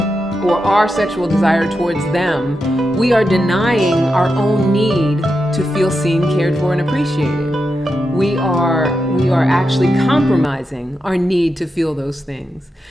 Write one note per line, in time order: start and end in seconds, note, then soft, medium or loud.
0.00 1.30 G3 medium
0.00 0.31 D4 medium
0.00 1.62 B4 medium
0.00 0.29 E5 medium
0.31 0.63 D4 soft
0.49 0.80 D5 medium
0.64 1.95 D4 medium
0.96 2.68 B3 soft
0.96 1.14 D5 medium
1.30 3.26 G3 medium
1.62 1.93 B4 medium
1.62 2.61 B4 medium
1.95 2.68 D4 medium
1.95 2.12 A4 medium
2.28 2.45 B4 medium
2.61 3.92 C3 medium
2.61 4.25 C5 soft
2.79 2.93 B4 medium
2.94 4.98 C4 medium
3.12 3.57 C5 medium
3.27 4.57 G3 medium
3.60 3.78 D4 medium
3.78 4.99 E4 soft
3.92 4.99 C3 medium
3.92 4.24 E5 medium
4.25 4.99 C5 medium
4.25 4.42 E5 medium
4.59 4.91 G3 medium
4.90 5.24 D3 medium
4.90 5.08 D5 medium
5.24 6.55 D3 medium
5.24 6.88 A4 medium
5.24 5.55 E5 loud
5.57 5.89 D4 soft
5.75 6.06 D5 medium
5.89 7.22 D4 medium
6.23 7.95 F#4 medium
6.23 6.40 D5 medium
6.56 8.24 D3 medium
6.88 7.95 A4 medium
6.88 7.20 B4 medium
7.21 8.20 D4 medium
7.21 7.38 A4 medium
7.54 7.71 B4 medium
7.87 9.17 C3 medium
7.87 8.04 D5 loud
8.21 9.51 C4 medium
8.38 8.52 C5 medium
8.54 9.83 G3 medium
8.85 10.16 D4 medium
8.85 9.17 B4 medium
9.19 10.45 C3 medium
9.51 10.45 C4 medium
9.51 9.83 A4 medium
9.84 10.45 G3 medium
9.84 10.32 G4 medium
10.17 10.45 D4 medium